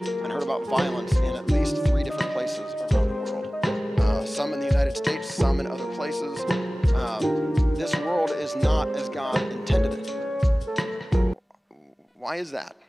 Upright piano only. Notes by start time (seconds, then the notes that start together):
Already playing: F#3 F4 G#4 A#4
0.76 F#3 F4 G#4 C5
1.47 D3 D#3 F4 G4
2.91 G#3 G4 A#4 C5
3.65 G#3 G4 A#4 C5
3.97 A3 G#4 B4 C#5
5.38 F#3 F4 G#4 A#4
6.47 F#3 F4 G#4 C5
7.20 D#3 D4 F4 G4
8.62 G#3 G4 A#4 C5
9.32 G#3 G4 A#4 C5
9.69 A3 G#4 B4 C#5
11.12 F#3 F4 G#4 A#4